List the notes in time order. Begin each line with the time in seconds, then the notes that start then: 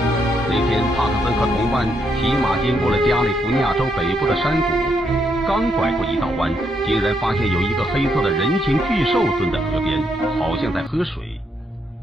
Already playing: A#1 A#2 D#4 G4 A#4 G5
0.14 C#4
0.51 C2 C3 C4 F4 G#4 G#5
1.28 G#3
1.65 A#3
2.02 C2 C3 C4 G4 G5
2.40 C#4
2.78 F2 G#4
3.53 C4 G4 C5 F5
4.29 C4 F4 C5 F5
5.06 C2 E4
5.81 A#3 C5 G5
6.21 C4
6.60 A#3 G4 C5 G5
7.33 F1 G#4
7.89 F4
8.06 C4 G4 C5 F5
8.79 C4 F4 C5 F5
9.51 G#1 D#4
10.23 C4 C5 F5
10.59 C#4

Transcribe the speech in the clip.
那天，帕特森和同伴骑马经过了加利福尼亚州北部的山谷，刚拐过一道弯，竟然发现有一个黑色的人形巨兽蹲在河边，好像在喝水。